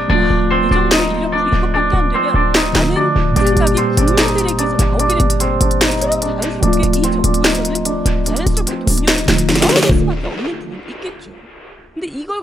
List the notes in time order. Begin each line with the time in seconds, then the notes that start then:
Already playing: C4 C5
0.08 D1 F3 A3 D4 D5
0.15 F4
0.30 D1
0.50 C4 C5
0.71 D1 D4 D5
0.91 D#4 D#5, snare, clap
1.32 D4 D5
1.53 D1
1.74 D4 D5
1.93 D1
2.14 C4 C5
2.34 D1 D4 D5
2.55 D#4 D#5, snare, clap
2.73 D1 D3 F3 A3, snare, clap
2.77 F4
2.96 D4 D5
3.16 D1
3.31 A#2 G3
3.36 G1 A#3 D4 D5, closed hi-hat
3.41 G4
3.47 closed hi-hat
3.57 G1, closed hi-hat
3.67 closed hi-hat
3.77 C4 C5, closed hi-hat
3.97 G1 D4 D5, closed hi-hat
4.08 closed hi-hat
4.18 D#4 D#5, snare, clap, closed hi-hat
4.28 closed hi-hat
4.38 closed hi-hat
4.48 closed hi-hat
4.59 D4 D5, closed hi-hat
4.79 G1, closed hi-hat
4.99 D4 D5, closed hi-hat
5.10 closed hi-hat
5.20 G1, closed hi-hat
5.30 closed hi-hat
5.40 C4 C5, closed hi-hat
5.61 G1 D4 D5, closed hi-hat
5.71 closed hi-hat
5.81 D#4 D#5, snare, clap, closed hi-hat
5.91 closed hi-hat
6.01 closed hi-hat
6.12 closed hi-hat
6.22 D4 D5, closed hi-hat
6.42 closed hi-hat
6.61 D1 F3 A3 D4 D5, closed hi-hat
6.68 F4
6.73 closed hi-hat
6.83 D1, closed hi-hat
6.93 closed hi-hat
7.03 C4 C5, closed hi-hat
7.24 D1 D4 D5, closed hi-hat
7.34 closed hi-hat
7.44 D#4 D#5, snare, clap, closed hi-hat
7.55 closed hi-hat
7.65 closed hi-hat
7.75 closed hi-hat
7.85 D4 D5, closed hi-hat
8.06 D1, closed hi-hat
8.26 D4 D5, closed hi-hat
8.36 closed hi-hat
8.46 D1, closed hi-hat
8.57 closed hi-hat
8.67 C4 C5, closed hi-hat
8.87 D1 D4 D5, open hi-hat
8.98 closed hi-hat
9.08 D#4 D#5, snare, clap, closed hi-hat
9.18 closed hi-hat
9.26 D1 D3 F3 A3, snare, clap, closed hi-hat
9.31 F4
9.38 closed hi-hat
9.48 F1 D4 D5, snare, closed hi-hat
9.55 snare, closed hi-hat
9.62 snare, closed hi-hat
9.69 snare, closed hi-hat
9.76 snare
9.83 snare
9.89 D1 D3 A3 D4 F4, kick